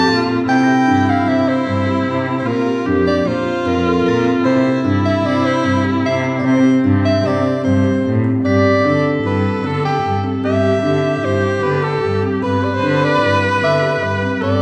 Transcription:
Already playing: A4 A5
0.08 A#2 F4
0.29 C4
0.47 C3 C4 E4 G5 G6
0.63 A#6
0.68 G4
0.87 G2 D4
1.10 F5
1.26 C3 E4 E5
1.48 C5
1.66 G2 C4
1.87 G4
2.05 C3
2.26 C4
2.39 C5
2.45 A#2 A#3 F4 A#4
2.66 G4
2.85 F2 D4 G4
3.07 D5
3.25 A#2 F4 C5
3.65 F2 C4 A#4
3.85 A4
4.05 A#2 A#4 A6
4.24 C4
4.44 C3 C4 E4 C5
4.64 G4
4.84 G2 D4
5.05 E5
5.24 C3 E4 D5
5.45 C5
5.64 G2 C4
5.84 G4
6.04 C3 E5 C7
6.24 C4
6.38 D5
6.44 C3 C4 C5
6.64 G4
6.84 G2 D4
7.05 E5
7.24 C3 G4 D5
7.64 G2 C4 C5
7.84 G4
8.04 A2
8.24 C4
8.44 G2 B3 G4 D5 B6
8.65 G4
8.84 D3 D4 A4
9.24 G2 E4 B4
9.64 D3 B3 A4
9.84 G4
10.03 G2
10.23 C4
10.43 G2 B3 G4 E5
10.63 G4
10.82 D3 D4 G4
11.22 G2 E4 C5
11.63 D3 B3 B4
11.83 G4 A4
12.02 G2
12.23 C4
12.42 G2 B3 B4
12.62 G4 D5
12.74 C5
12.82 D3 D4
13.04 D5
13.22 G2 E4
13.62 D3 B3 E5 D6
13.82 G4
14.01 G2 B4
14.22 C4
14.41 G2 B3 A4 D5

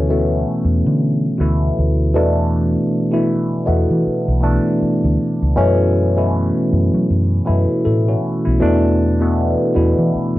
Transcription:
Already playing: D2 B2 E3 A3 C#4
0.09 B2 E3 A3 B3
0.65 E2
0.86 D3
1.38 D2 B2 E3 A3 E4
1.79 D2
2.14 E2 B2 E3 A3 D4
3.12 B2 E3 A3 E4
3.65 E2 B2 E3 A3 B3
3.90 E3
4.07 muted fingered electric bass stroke
4.28 B1
4.41 B2 E3 A3 D4
4.82 muted fingered electric bass stroke
5.04 D2
5.42 C#2
5.55 F#2 B2 E3 A3 C#4
6.16 B2 E3 A3 E4
6.73 F#2
6.94 F#3
7.10 F#2
7.45 F#2 B2 E3 A3 E4
7.85 A2 E4 A4
8.08 C#4 F#4
8.45 B1 B3 E4
8.60 B2 E3 A3 D4
9.20 B2 E3 A3 B3
9.75 E2 B2 E3 A3 E4
9.98 E3
10.15 muted fingered electric bass stroke

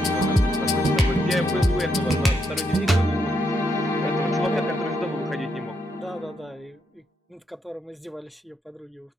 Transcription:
Already playing: F2 D#3 G#3 A#3 G4 G5
0.05 shaker
0.21 high conga, shaker
0.36 kick, shaker
0.53 shaker
0.68 shaker
0.85 low conga, shaker
0.99 finger snap, kick, shaker
1.16 high conga
1.31 shaker
1.48 shaker
1.62 kick, shaker
1.80 shaker
1.94 high conga, shaker
2.10 finger snap, low conga, shaker
2.25 finger snap, kick, shaker
2.43 shaker
2.58 shaker
2.73 high conga, shaker
2.88 D#3 G#3 A#3 F4 G4, snare, clap, floor tom

